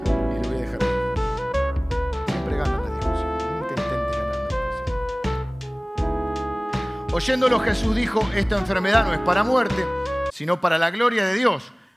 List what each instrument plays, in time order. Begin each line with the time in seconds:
Already playing: upright piano F#4
0.02 upright bass A1, upright piano G3 B3, kick, closed hi-hat
0.07 upright piano C#4 E4
0.44 closed hi-hat
0.80 upright bass B1, flugelhorn B4, snare, closed hi-hat
1.16 flugelhorn A4, kick, open hi-hat
1.37 flugelhorn B4, closed hi-hat
1.54 upright bass C#2, flugelhorn C#5, closed hi-hat
1.76 kick
1.91 flugelhorn B4, kick, closed hi-hat
2.13 flugelhorn A4, snare, closed hi-hat
2.27 upright bass C#2, upright piano G3 B3 C#4 E4, flugelhorn G4, snare, closed hi-hat
2.50 kick
2.65 flugelhorn G4, kick, closed hi-hat
2.79 flugelhorn B4
2.88 flugelhorn A4
2.99 upright bass D2, upright piano E3 A3, kick, closed hi-hat
3.03 upright piano F3 C4 E4
3.40 closed hi-hat
3.61 flugelhorn C5, muted upright bass stroke
3.76 upright bass C2, flugelhorn D5, snare, closed hi-hat
4.13 closed hi-hat
4.33 closed hi-hat
4.50 upright bass B1, flugelhorn C5, kick, closed hi-hat
4.87 flugelhorn B4, kick, closed hi-hat
5.09 muted upright bass stroke, closed hi-hat
5.24 upright bass C2, flugelhorn A4, snare, closed hi-hat
5.61 flugelhorn G#4, closed hi-hat
5.83 muted upright bass stroke
5.95 upright bass C#2, upright piano G#3 B3, kick, closed hi-hat
6.00 upright piano D#4 E4
6.36 closed hi-hat
6.57 muted upright bass stroke
6.73 upright bass B1, snare, closed hi-hat
7.09 kick, closed hi-hat
7.30 closed hi-hat
7.43 upright bass F#1, upright piano G#3 A#3, closed hi-hat
7.47 upright piano C#4 D#4
7.56 upright piano E4
7.69 kick
7.83 kick, closed hi-hat
8.05 muted upright bass stroke, closed hi-hat
8.21 upright bass A#1, snare, closed hi-hat
8.43 kick
8.57 flugelhorn F#4, closed hi-hat
8.72 flugelhorn A#4
8.80 flugelhorn G#4, muted upright bass stroke
8.91 upright bass B1, upright piano F#3 G#3, kick, closed hi-hat
8.96 upright piano C#4 D4
9.04 upright piano D#4
9.32 closed hi-hat
9.46 flugelhorn A#4
9.54 flugelhorn B4, muted upright bass stroke
9.69 upright bass C#2, snare, closed hi-hat
10.06 flugelhorn C#5, closed hi-hat
10.26 closed hi-hat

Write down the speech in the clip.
y lo voy a dejar ahí. Siempre ganan las discusiones, nunca intentes ganar una discusión. Oyéndolo Jesús dijo, esta enfermedad no es para muerte, sino para la gloria de Dios,